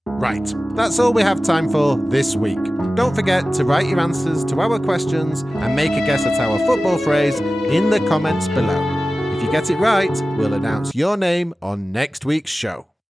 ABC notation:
X:1
M:3/4
L:1/16
Q:1/4=66
K:C#phr
V:1 name="Violin section"
z12 | z12 | e6 c2 B4 | A8- A2 z2 |]
V:2 name="Felt piano"
C,, G,, C E G,, C E G,, C E G,, C | F,, C, C F C, C F C, C F C, C | (3C,,2 G,,2 C2 (3E2 G2 E2 (3G,,2 C2 G,,2 | (3F,,2 C,2 C2 (3F2 A2 F2 (3C,2 C2 C,2 |]